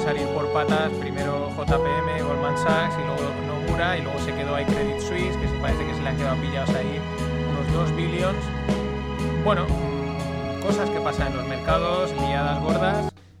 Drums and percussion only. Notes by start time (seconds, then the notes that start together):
0.18 closed hi-hat
0.68 snare, closed hi-hat
0.93 closed hi-hat
1.18 snare, closed hi-hat
1.68 kick, closed hi-hat
2.18 closed hi-hat
2.68 snare, closed hi-hat
3.17 closed hi-hat
3.68 kick, closed hi-hat
4.18 closed hi-hat
4.68 snare, closed hi-hat
5.18 snare, closed hi-hat
5.43 kick
5.68 kick, closed hi-hat
6.18 closed hi-hat
6.68 snare, closed hi-hat
7.18 closed hi-hat
7.68 kick, closed hi-hat
8.19 closed hi-hat
8.69 snare, closed hi-hat
9.19 snare, closed hi-hat
9.69 kick, closed hi-hat
10.19 closed hi-hat
10.69 snare, closed hi-hat
11.18 kick, closed hi-hat
11.68 kick, closed hi-hat
11.93 closed hi-hat
12.19 closed hi-hat
12.69 snare, closed hi-hat
12.94 closed hi-hat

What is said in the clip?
salir por patas primero JPM, Goldman Sachs y luego Nomura y luego se quedó ahí Credit Suisse, que se parece que se le han quedado pillados ahí unos 2 billions. Bueno, mmm, cosas que pasan en los mercados, liadas gordas.